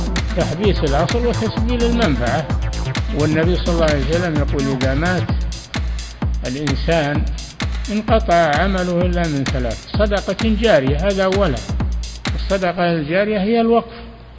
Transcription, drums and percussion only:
0.06 closed hi-hat medium
0.06 mid tom medium
0.17 kick loud
0.17 snare loud
0.17 clap loud
0.17 closed hi-hat medium
0.29 clap soft
0.29 closed hi-hat medium
0.40 closed hi-hat medium
0.40 open hi-hat loud
0.40 mid tom medium
0.53 closed hi-hat medium
0.63 kick loud
0.63 closed hi-hat medium
0.76 closed hi-hat soft
0.87 closed hi-hat medium
0.87 open hi-hat loud
0.99 closed hi-hat medium
0.99 closed hi-hat soft
1.10 kick loud
1.10 snare loud
1.10 clap loud
1.10 closed hi-hat medium
1.33 closed hi-hat medium
1.33 open hi-hat loud
1.46 closed hi-hat medium
1.57 kick loud
1.57 closed hi-hat medium
1.69 closed hi-hat soft
1.80 closed hi-hat medium
1.80 open hi-hat loud
1.80 mid tom medium
1.92 closed hi-hat medium
1.92 mid tom medium
2.03 kick loud
2.03 snare loud
2.03 clap loud
2.03 closed hi-hat medium
2.15 closed hi-hat soft
2.27 closed hi-hat medium
2.27 open hi-hat loud
2.27 mid tom medium
2.39 closed hi-hat medium
2.50 kick loud
2.50 closed hi-hat medium
2.62 closed hi-hat soft
2.73 closed hi-hat medium
2.73 open hi-hat loud
2.85 closed hi-hat medium
2.96 kick loud
2.96 snare loud
2.96 clap loud
2.96 closed hi-hat medium
3.19 closed hi-hat medium
3.19 open hi-hat loud
3.32 closed hi-hat medium
3.32 mid tom medium
3.43 kick loud
3.43 open hi-hat medium
3.55 closed hi-hat soft
3.66 snare soft
3.66 closed hi-hat medium
3.66 open hi-hat loud
3.66 mid tom medium
3.78 closed hi-hat medium
3.78 mid tom medium
3.89 kick loud
3.89 snare loud
3.89 clap loud
3.89 closed hi-hat medium
4.01 clap soft
4.01 closed hi-hat soft
4.13 closed hi-hat medium
4.13 open hi-hat loud
4.13 mid tom medium
4.25 closed hi-hat medium
4.35 kick loud
4.35 closed hi-hat medium
4.48 closed hi-hat soft
4.59 closed hi-hat medium
4.59 open hi-hat loud
4.70 closed hi-hat soft
4.70 closed hi-hat medium
4.82 kick loud
4.82 snare loud
4.82 clap loud
4.82 closed hi-hat medium
5.05 closed hi-hat medium
5.05 open hi-hat loud
5.18 closed hi-hat medium
5.29 kick loud
5.41 closed hi-hat soft
5.52 open hi-hat loud
5.64 closed hi-hat medium
5.75 kick loud
5.75 clap loud
5.88 closed hi-hat soft
5.99 open hi-hat loud
6.11 closed hi-hat medium
6.22 kick loud
6.34 closed hi-hat soft
6.45 open hi-hat loud
6.57 closed hi-hat medium
6.68 kick loud
6.68 clap loud
6.92 open hi-hat loud
7.04 closed hi-hat medium
7.15 kick loud
7.27 closed hi-hat medium
7.38 open hi-hat medium
7.50 closed hi-hat medium
7.61 kick loud
7.61 clap loud
7.73 clap soft
7.73 closed hi-hat soft
7.85 open hi-hat loud
7.97 closed hi-hat medium
8.08 kick loud
8.20 closed hi-hat soft
8.31 open hi-hat medium
8.43 closed hi-hat medium
8.54 kick loud
8.54 clap loud
8.78 open hi-hat medium
8.90 closed hi-hat medium
9.01 kick loud
9.13 closed hi-hat soft
9.24 open hi-hat medium
9.36 closed hi-hat medium
9.47 kick loud
9.47 clap loud
9.60 closed hi-hat soft
9.71 open hi-hat medium
9.83 closed hi-hat medium
9.94 kick loud
10.06 closed hi-hat soft
10.17 open hi-hat medium
10.29 closed hi-hat medium
10.40 kick loud
10.40 clap loud
10.64 open hi-hat medium
10.76 closed hi-hat medium
10.87 kick loud
10.99 closed hi-hat medium
11.10 open hi-hat loud
11.22 closed hi-hat medium
11.33 kick loud
11.33 clap loud
11.45 clap soft
11.45 closed hi-hat medium
11.57 open hi-hat loud
11.69 kick medium
11.69 closed hi-hat medium
11.80 kick loud
11.92 closed hi-hat soft
12.03 open hi-hat medium
12.15 closed hi-hat medium
12.26 kick loud
12.26 clap loud
12.39 closed hi-hat soft
12.50 open hi-hat medium
12.62 closed hi-hat medium

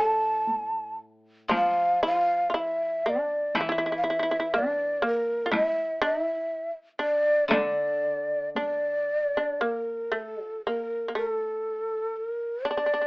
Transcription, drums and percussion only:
0.47 taiko high soft
1.51 taiko rim soft
1.51 taiko high medium
3.55 taiko rim medium
3.55 taiko high medium
4.54 taiko high soft
5.53 taiko rim medium
5.53 taiko high medium
7.51 taiko rim medium
7.51 taiko high medium
8.55 taiko high soft

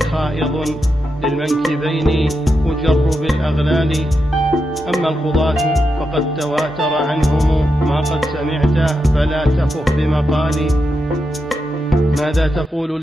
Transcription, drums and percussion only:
0.01 cross-stick medium
0.01 shaker soft
0.66 shaker medium
0.82 kick loud
0.82 shaker soft
1.48 shaker medium
1.65 cross-stick medium
1.65 shaker soft
2.30 shaker medium
2.47 kick loud
2.47 shaker soft
3.12 shaker medium
3.29 cross-stick medium
3.29 shaker soft
3.94 shaker medium
4.11 kick loud
4.11 shaker soft
4.76 shaker medium
4.93 cross-stick medium
4.93 shaker soft
5.59 shaker medium
5.76 kick loud
5.76 shaker soft
6.41 shaker soft
6.58 cross-stick medium
6.58 shaker soft
7.23 shaker medium
7.40 kick loud
7.40 shaker soft
8.06 shaker medium
8.23 cross-stick medium
8.23 shaker soft
8.88 shaker soft
9.05 kick loud
9.05 shaker soft
9.70 shaker soft
9.87 cross-stick medium
9.87 shaker soft
10.52 shaker medium
10.69 kick loud
10.69 shaker soft
11.35 shaker soft
11.51 cross-stick medium
11.51 shaker soft
12.17 shaker soft
12.34 kick loud
12.34 shaker soft

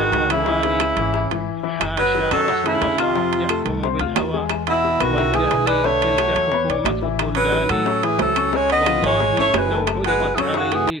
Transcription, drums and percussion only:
0.12 high bongo medium
0.12 low bongo medium
0.12 high timbale medium
0.30 high timbale medium
0.30 claves medium
0.46 high bongo medium
0.63 high bongo soft
0.63 high timbale medium
0.80 high bongo medium
0.80 high timbale medium
0.80 claves medium
0.97 high bongo soft
0.97 high timbale medium
1.14 high bongo medium
1.31 high timbale medium
1.81 high bongo medium
1.81 high timbale medium
1.81 claves medium
1.97 high bongo soft
1.97 high timbale medium
2.15 high bongo medium
2.31 high bongo soft
2.31 high timbale medium
2.31 claves medium
2.48 high bongo medium
2.65 high bongo soft
2.65 high timbale medium
2.82 high bongo medium
2.82 low bongo medium
2.82 high timbale medium
2.98 high timbale medium
2.98 claves medium
3.15 high bongo medium
3.33 high bongo soft
3.33 high timbale medium
3.49 high bongo medium
3.49 high timbale medium
3.49 claves medium
3.66 high bongo soft
3.66 high timbale medium
3.83 high bongo medium
3.99 high timbale medium
4.16 high bongo medium
4.16 low bongo medium
4.16 high timbale loud
4.16 low timbale medium
4.16 claves medium
4.34 high bongo soft
4.49 high bongo medium
4.49 high timbale medium
4.49 claves medium
4.67 high bongo soft
4.67 high timbale medium
4.85 high bongo medium
5.00 high bongo soft
5.00 high timbale medium
5.00 claves medium
5.18 high bongo medium
5.34 high bongo soft
5.34 high timbale medium
5.51 high bongo medium
5.51 low bongo medium
5.51 high timbale medium
5.67 high timbale medium
5.67 claves medium
5.84 high bongo medium
6.01 high bongo soft
6.01 high timbale medium
6.18 high bongo medium
6.18 high timbale medium
6.18 claves medium
6.35 high bongo soft
6.35 high timbale medium
6.52 high bongo medium
6.70 high timbale medium
6.85 high bongo medium
6.85 low bongo medium
6.85 high timbale loud
6.85 low timbale medium
6.85 claves medium
7.01 high bongo soft
7.19 high bongo medium
7.19 high timbale medium
7.19 claves medium
7.35 high bongo soft
7.35 high timbale medium
7.52 high bongo medium
7.69 high bongo soft
7.69 high timbale medium
7.69 claves medium
7.86 high bongo medium
8.02 high bongo soft
8.02 high timbale medium
8.19 high bongo medium
8.19 low bongo medium
8.19 high timbale medium
8.19 low timbale medium
8.36 high timbale medium
8.36 claves medium
8.53 high bongo medium
8.70 high bongo soft
8.70 high timbale medium
8.86 high bongo medium
8.86 high timbale medium
8.86 claves medium
9.04 high bongo soft
9.04 high timbale medium
9.20 high bongo medium
9.37 high timbale medium
9.54 high bongo medium
9.54 low bongo medium
9.54 high timbale medium
9.54 low timbale medium
9.54 claves medium
9.71 high bongo soft
9.87 high bongo medium
9.87 high timbale medium
9.87 claves medium
10.04 high bongo soft
10.04 high timbale medium
10.20 high bongo medium
10.37 high bongo soft
10.37 high timbale medium
10.37 claves medium
10.54 high bongo medium
10.70 high bongo soft
10.70 high timbale medium

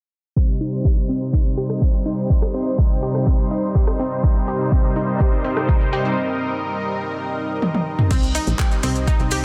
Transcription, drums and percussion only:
0.36 kick loud
0.36 closed hi-hat soft
0.61 open hi-hat medium
0.85 kick loud
0.85 closed hi-hat soft
1.09 open hi-hat medium
1.21 closed hi-hat soft
1.33 kick loud
1.33 closed hi-hat soft
1.57 open hi-hat medium
1.70 cross-stick medium
1.70 closed hi-hat soft
1.82 kick loud
1.82 closed hi-hat soft
2.06 open hi-hat medium
2.30 kick loud
2.30 closed hi-hat soft
2.42 cross-stick medium
2.54 open hi-hat medium
2.66 closed hi-hat soft
2.78 kick loud
2.78 closed hi-hat soft
2.91 closed hi-hat soft
3.03 open hi-hat loud
3.15 cross-stick soft
3.27 kick loud
3.27 closed hi-hat soft
3.39 closed hi-hat soft
3.51 open hi-hat loud
3.75 kick loud
3.75 closed hi-hat soft
3.87 cross-stick medium
3.87 closed hi-hat soft
3.99 open hi-hat loud
4.12 closed hi-hat soft
4.24 kick loud
4.24 maracas medium
4.36 closed hi-hat soft
4.36 maracas soft
4.48 open hi-hat loud
4.48 maracas medium
4.60 maracas soft
4.72 kick loud
4.72 closed hi-hat soft
4.72 maracas medium
4.84 closed hi-hat soft
4.84 maracas soft
4.96 open hi-hat loud
4.96 maracas medium
5.08 closed hi-hat soft
5.08 maracas soft
5.20 kick loud
5.20 closed hi-hat soft
5.20 maracas medium
5.33 closed hi-hat soft
5.33 maracas soft
5.44 open hi-hat loud
5.44 maracas medium
5.57 cross-stick medium
5.57 closed hi-hat soft
5.57 maracas soft
5.68 kick loud
5.68 closed hi-hat soft
5.68 maracas soft
5.81 closed hi-hat soft
5.81 maracas soft
5.93 open hi-hat loud
5.93 maracas medium
6.05 closed hi-hat soft
6.05 maracas soft
7.62 high tom medium
7.75 high tom medium
7.99 mid tom medium
8.11 kick loud
8.11 closed hi-hat soft
8.11 crash medium
8.11 maracas soft
8.23 closed hi-hat soft
8.23 maracas soft
8.35 open hi-hat medium
8.35 maracas medium
8.47 closed hi-hat medium
8.47 maracas soft
8.59 kick loud
8.59 clap loud
8.59 maracas soft
8.71 closed hi-hat soft
8.71 maracas soft
8.83 open hi-hat loud
8.83 maracas medium
8.95 closed hi-hat soft
8.95 maracas soft
9.07 kick loud
9.07 closed hi-hat medium
9.07 maracas medium
9.20 closed hi-hat soft
9.20 maracas soft
9.31 open hi-hat loud
9.31 maracas medium

